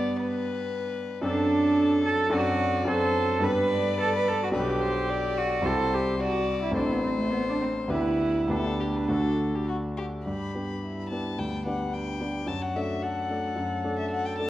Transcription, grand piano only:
0.00 1.19 G2 medium
0.00 1.20 B3 medium
0.00 1.20 D4 medium
0.00 1.20 G4 medium
1.22 2.28 F#2 medium
1.22 2.29 C4 medium
1.22 2.29 D4 medium
1.22 2.29 A4 medium
2.30 2.83 F#2 medium
2.30 2.84 C4 medium
2.30 2.85 D4 medium
2.30 2.85 A4 medium
2.85 3.40 F#2 medium
2.85 3.40 C4 medium
2.85 3.39 D4 medium
2.85 3.41 A4 medium
3.39 4.49 G2 medium
3.39 4.49 B3 medium
3.39 4.50 D4 medium
3.39 4.50 G4 medium
4.51 5.60 B1 medium
4.51 5.60 D4 medium
4.51 5.60 G4 medium
5.61 6.70 C2 medium
5.61 6.70 C4 medium
5.61 6.70 E4 medium
5.61 6.71 G4 medium
6.72 7.85 A1 medium
6.72 7.86 C4 medium
6.72 7.86 E4 medium
6.72 7.86 A4 medium
7.88 8.46 D2 medium
7.88 8.47 B3 soft
7.88 8.48 D4 soft
7.88 8.48 G4 soft
8.48 9.07 D2 medium
8.48 9.07 B3 soft
8.48 9.08 D4 soft
8.48 9.08 G4 medium
9.09 10.22 D2 medium
9.09 10.22 A3 soft
9.09 10.22 D4 medium
9.09 10.23 F#4 medium
10.26 10.54 G2 soft
10.55 11.07 B3 soft
10.55 11.07 D4 soft
10.55 11.08 G4 soft
11.12 11.37 B3 soft
11.12 11.36 D4 soft
11.12 11.37 G4 soft
11.38 11.65 D2 soft
11.66 12.17 B3 soft
11.66 12.17 D4 soft
11.66 12.17 G4 soft
12.20 12.45 B3 soft
12.20 12.45 D4 soft
12.20 12.45 G4 soft
12.46 12.74 F#2 soft
12.76 13.26 A3 soft
12.76 13.26 D4 soft
12.76 13.26 A4 soft
13.30 13.54 A3 soft
13.30 13.55 D4 soft
13.30 13.55 A4 soft
13.56 13.83 F#2 soft
13.84 14.35 A3 soft
13.84 14.35 D4 soft
13.84 14.35 A4 soft
14.39 14.49 A3 soft
14.39 14.49 D4 soft
14.39 14.49 A4 soft

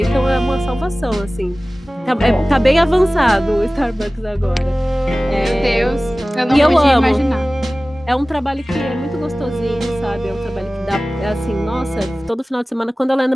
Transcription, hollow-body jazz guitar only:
0.00 2.18 F3 soft
0.07 2.19 A#3 medium
0.11 2.24 C#4 medium
2.21 4.37 F#3 soft
2.21 4.37 A#3 medium
2.21 4.38 G#4 medium
5.08 6.53 F3 soft
5.08 6.55 G#3 soft
5.12 6.55 D#4 soft
5.12 6.56 G4 soft
6.51 8.71 D3 soft
6.55 8.69 A#3 soft
6.60 8.75 C4 medium
6.60 8.76 F#4 soft
8.69 10.90 F3 soft
8.75 10.93 A#3 soft
8.80 10.94 C#4 soft
10.93 12.29 G3 soft
10.93 12.29 A#3 soft
10.93 12.29 E4 soft

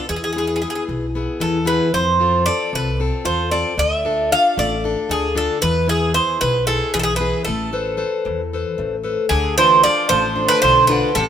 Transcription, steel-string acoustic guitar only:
0.11 0.61 E3 medium
0.36 0.62 B3 soft
0.36 0.63 E4 soft
0.36 0.63 G#4 soft
0.63 1.05 B3 soft
0.63 1.05 E4 soft
0.63 1.05 G#4 soft
0.89 1.40 B2 medium
1.15 1.57 B3 soft
1.15 1.58 E4 soft
1.15 1.58 G#4 soft
1.40 1.92 E3 medium
1.65 1.87 B3 soft
1.65 1.88 E4 soft
1.65 1.88 G#4 medium
1.94 2.45 F3 medium
2.20 2.46 C4 soft
2.20 2.46 F4 soft
2.20 2.46 A4 soft
2.47 2.89 C4 soft
2.47 2.89 F4 soft
2.47 2.89 A4 medium
2.75 3.25 C3 medium
3.00 3.42 C4 soft
3.00 3.24 F4 soft
3.00 3.42 A4 soft
3.25 3.51 F4 medium
3.52 3.73 C4 soft
3.52 3.73 F4 soft
3.52 3.73 A4 soft
3.78 4.29 D3 medium
4.05 4.31 D4 soft
4.05 4.31 F4 soft
4.05 4.31 A4 soft
4.32 4.74 D4 soft
4.32 4.74 F4 soft
4.32 4.74 A4 soft
4.58 5.08 A3 medium
4.84 5.26 D4 soft
4.84 5.26 F4 soft
4.84 5.27 A4 medium
5.09 5.61 D3 medium
5.35 5.57 D4 soft
5.35 5.57 F4 soft
5.35 5.57 A4 medium
5.61 6.13 E3 medium
5.87 6.13 B3 soft
5.87 6.14 E4 soft
5.87 6.14 G#4 soft
6.15 6.57 B3 soft
6.15 6.57 E4 soft
6.15 6.57 G#4 soft
6.41 6.92 B2 medium
6.67 7.09 B3 soft
6.67 7.10 E4 soft
6.67 7.10 G#4 medium
6.95 7.46 E3 medium
7.20 7.41 B3 soft
7.20 7.41 E4 soft
7.20 7.41 G#4 soft
7.48 7.72 A3 medium
7.73 7.96 A4 soft
7.73 7.96 B4 soft
7.73 7.97 C5 soft
7.97 8.40 A4 soft
7.97 8.40 B4 soft
7.97 8.41 C5 soft
8.25 8.76 E3 medium
8.53 8.95 A4 soft
8.53 8.95 B4 soft
8.53 8.95 C5 soft
8.78 9.29 A3 medium
9.04 9.25 A4 medium
9.04 9.25 B4 soft
9.04 9.25 C5 soft
9.31 9.82 D3 medium
9.58 9.84 D4 soft
9.58 9.84 F4 soft
9.58 9.85 A4 soft
9.85 10.26 D4 soft
9.85 10.27 F4 soft
9.85 10.27 A4 medium
10.11 10.61 A3 medium
10.36 10.78 D4 soft
10.36 10.78 F4 soft
10.36 10.78 A4 soft
10.63 11.14 D3 medium
10.89 11.10 D4 soft
10.89 11.10 F4 soft
10.89 11.10 A4 soft
11.16 11.29 A3 medium

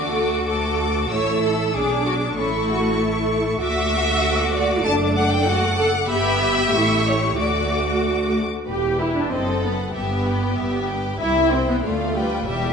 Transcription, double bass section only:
0.00 1.08 D2 soft
1.10 1.73 A1 soft
1.74 2.36 B1 soft
2.37 3.59 A1 soft
3.61 4.81 D2 medium
4.85 6.08 F#1 medium
6.10 6.70 G1 medium
6.74 7.38 A1 soft
7.37 8.45 D2 soft
8.67 9.24 E1 soft
9.32 9.87 F#1 soft
9.96 10.51 G1 soft
10.58 11.13 G1 soft
11.21 11.77 C2 soft
11.85 12.40 D2 soft
12.47 12.73 E1 medium

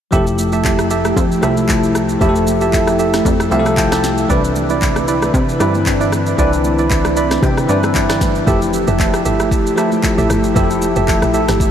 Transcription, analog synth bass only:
0.13 1.13 F1 loud
1.17 1.41 F2 loud
1.43 2.17 C2 loud
2.21 3.22 F1 loud
3.25 3.49 F2 loud
3.52 4.26 C2 loud
4.30 5.30 C2 loud
5.34 5.58 C3 loud
5.60 6.35 G2 loud
6.38 7.39 C2 loud
7.43 7.67 C3 loud
7.69 8.43 G2 loud

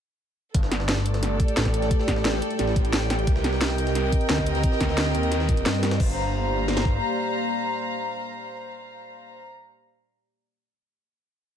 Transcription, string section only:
0.54 3.27 A4 medium
0.61 3.27 D5 medium
1.35 6.00 G5 medium
3.27 6.00 A#4 medium
3.58 6.00 D#5 medium
6.00 9.36 C5 medium
6.05 9.42 F5 medium
6.10 9.47 A#5 medium

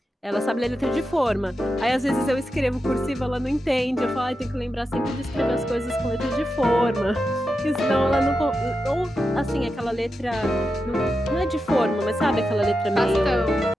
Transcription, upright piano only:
0.32 0.50 A3 medium
0.32 0.50 D4 soft
0.32 0.50 G4 soft
0.32 0.50 C5 medium
0.83 0.94 A3 medium
0.83 0.94 D4 medium
0.83 0.94 G4 medium
0.83 0.94 C5 medium
1.58 1.76 A3 medium
1.58 1.77 D4 medium
1.58 1.77 G4 medium
1.58 1.77 B4 medium
2.09 2.20 F3 medium
2.09 2.20 A#3 medium
2.09 2.20 D#4 medium
2.09 2.20 G#4 medium
2.84 3.02 G3 soft
2.84 3.03 C4 medium
2.84 3.03 F4 medium
2.84 3.03 A4 medium
3.96 4.08 A3 medium
3.96 4.09 D4 medium
3.96 4.09 G4 medium
3.96 4.09 A4 medium
4.92 5.04 F3 medium
4.92 5.04 A#3 medium
4.92 5.04 D#4 soft
4.92 5.04 G#4 medium
5.34 5.55 E3 medium
5.34 5.55 A3 soft
5.34 5.56 D4 medium
5.34 5.55 G4 medium
5.34 5.39 D#5 soft
5.39 5.98 A#4 medium
5.39 5.86 E5 medium
5.90 6.22 E5 medium
6.20 6.32 C5 medium
6.32 6.65 D5 medium
6.63 6.81 F3 medium
6.63 6.82 A#3 medium
6.63 6.82 E4 medium
6.63 6.82 A4 medium
6.63 6.93 A#4 medium
6.96 7.01 D5 medium
7.16 7.48 C5 medium
7.47 7.79 D5 medium
7.79 7.89 A4 medium
7.79 8.11 D#5 medium
7.89 8.08 G3 medium
7.89 8.08 C4 medium
7.89 8.08 F4 medium
7.89 8.08 A4 medium
8.13 9.02 A4 medium
8.13 9.02 F5 loud
9.16 9.34 E3 medium
9.16 9.35 A3 medium
9.16 9.35 D4 medium
9.16 9.35 G4 medium
9.47 9.66 E3 soft
9.47 9.66 A3 soft
9.47 9.66 D4 soft
9.47 9.66 A#4 soft
10.43 10.61 G3 medium
10.43 10.61 C4 medium
10.43 10.61 F4 medium
10.43 10.45 A4 medium
10.47 10.93 A4 medium
10.47 10.75 D#5 medium
10.94 11.04 G3 medium
10.94 11.04 C4 medium
10.94 11.04 F4 medium
10.94 11.05 A4 medium
11.00 11.29 D#5 medium
11.27 11.56 C5 medium
11.68 11.87 F3 medium
11.68 11.87 A#3 medium
11.68 11.87 D#4 medium
11.68 11.87 G#4 medium
11.68 12.00 D5 medium
12.02 12.34 C5 medium
12.20 12.31 F3 medium
12.20 12.31 A#3 medium
12.20 12.31 D#4 medium
12.20 12.31 G#4 medium
12.34 12.92 G#4 medium
12.34 12.65 D#5 medium
12.62 12.92 F5 medium
12.96 13.14 E3 medium
12.96 13.13 A3 medium
12.96 13.14 D4 medium
12.96 13.14 G4 medium
12.96 13.56 A#4 medium
12.96 13.15 E5 medium
13.15 13.45 D5 loud
13.47 13.57 E3 medium
13.47 13.57 A3 medium
13.47 13.58 D4 medium
13.47 13.58 A4 medium
13.62 13.74 A#4 medium
13.62 13.74 E5 loud

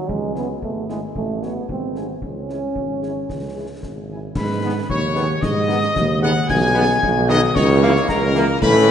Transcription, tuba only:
0.10 0.54 C#2 medium
0.62 1.07 G#1 soft
1.15 1.60 A1 medium
1.70 2.14 G#1 soft
2.23 2.67 C#2 medium
2.76 3.21 G#1 soft
3.30 3.74 C#2 medium
3.83 4.27 G#1 medium
4.37 4.81 G#2 medium
4.90 5.34 D#2 medium
5.43 5.87 G#2 loud
5.96 6.40 D#2 loud
6.50 6.94 B1 loud
7.03 7.47 B1 loud
7.57 7.97 C#2 loud
8.10 8.53 C#2 loud
8.63 8.90 A2 loud

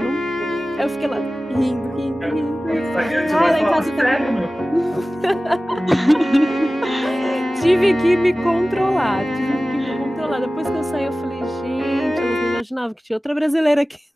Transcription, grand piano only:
0.00 1.50 C#2 medium
0.00 1.50 G#2 medium
0.00 0.02 G#3 medium
0.00 0.38 G#3 medium
0.00 0.02 C#4 medium
0.00 0.38 C#4 soft
0.00 1.56 F4 medium
0.00 0.02 G#4 medium
0.00 0.38 G#4 medium
0.40 0.76 G#3 medium
0.40 0.76 C#4 soft
0.40 0.77 D#4 medium
0.78 1.14 G#3 soft
0.78 1.14 C#4 soft
0.78 1.15 G#4 medium
1.16 1.52 G#3 medium
1.16 1.52 C#4 medium
1.16 1.52 D#4 medium
1.54 4.54 A#1 soft
1.54 4.54 F2 soft
1.54 1.90 A#3 medium
1.54 1.90 C#4 medium
1.54 1.91 G#4 medium
1.92 2.28 A#3 medium
1.92 2.28 C#4 medium
1.92 2.29 G#4 medium
2.30 2.66 A#3 medium
2.30 2.66 C#4 medium
2.30 2.66 A#4 medium
2.68 3.04 A#3 medium
2.68 3.04 C#4 medium
2.68 3.05 D#4 medium
3.06 3.42 A#3 soft
3.06 3.42 C#4 soft
3.06 3.42 D#4 medium
3.43 3.80 A#3 medium
3.43 3.80 C#4 soft
3.43 3.80 F4 medium
3.81 4.17 A#3 medium
3.81 4.18 C#4 soft
3.81 4.18 G#4 medium
4.20 4.56 A#3 medium
4.20 4.56 C#4 medium
4.20 4.56 F4 medium
4.58 7.58 F#2 soft
4.58 7.58 C#3 soft
4.58 4.94 A#3 medium
4.58 4.94 F4 medium
4.58 4.94 F#4 medium
4.96 5.31 A#3 medium
4.96 5.32 F4 medium
4.96 5.32 F#4 medium
5.33 5.69 A#3 medium
5.33 5.69 F4 medium
5.33 5.70 F#4 medium
5.70 6.07 A#3 medium
5.70 6.07 F4 medium
5.70 6.07 F#4 medium
6.09 6.45 A#3 medium
6.09 6.46 F4 medium
6.09 6.46 F#4 medium
6.47 6.83 A#3 medium
6.47 6.84 F4 soft
6.47 6.84 G#4 medium
6.85 7.21 A#3 medium
6.85 7.21 F4 soft
6.85 7.22 G#4 medium
7.22 7.59 A#3 medium
7.22 7.59 F4 medium
7.22 7.59 F#4 medium
7.61 9.09 D#2 soft
7.61 9.09 A#2 soft
7.61 7.97 C#4 medium
7.61 7.97 D#4 medium
7.61 7.98 F#4 medium
7.99 8.35 C#4 soft
7.99 8.35 D#4 soft
7.99 8.36 F#4 medium
8.37 8.73 C#4 medium
8.37 8.73 D#4 medium
8.37 8.74 F#4 medium
8.75 9.11 C#3 medium
8.75 9.12 D#4 medium
8.75 9.12 F#4 medium
9.13 10.61 G#2 soft
9.13 10.61 D#3 soft
9.13 9.49 A#3 soft
9.13 9.49 C4 soft
9.13 9.50 G#4 medium
9.50 9.87 A#3 medium
9.50 9.87 C4 soft
9.50 9.88 F4 medium
9.88 10.24 A#3 medium
9.88 10.25 C4 medium
9.88 10.25 G#4 medium
10.26 10.63 A#3 medium
10.26 10.63 C4 medium
10.26 10.63 G#4 medium
10.65 12.60 F2 medium
10.65 11.01 C4 medium
10.65 11.01 F4 medium
10.65 11.01 G#4 loud
11.03 11.39 C4 medium
11.03 11.39 F4 medium
11.03 11.40 A#4 medium
11.41 11.77 C4 medium
11.41 11.77 F4 medium
11.41 11.78 A#4 medium
11.79 12.14 C4 medium
11.79 12.15 F4 soft
11.79 12.16 G#4 medium
12.16 12.52 C4 medium
12.16 12.53 F4 medium
12.16 12.53 A#4 medium
12.54 12.60 C4 medium
12.54 12.60 F4 medium
12.54 12.60 G#4 medium

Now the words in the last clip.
Não... Aí eu fiquei lá, rindo, rindo, rindo, rindo. De Ah, lá em casa tá sério, meu? Tive que me controlar, tive que me controlar. Depois que eu saí, eu falei, gente, elas não imaginavam que tinha outra brasileira aqui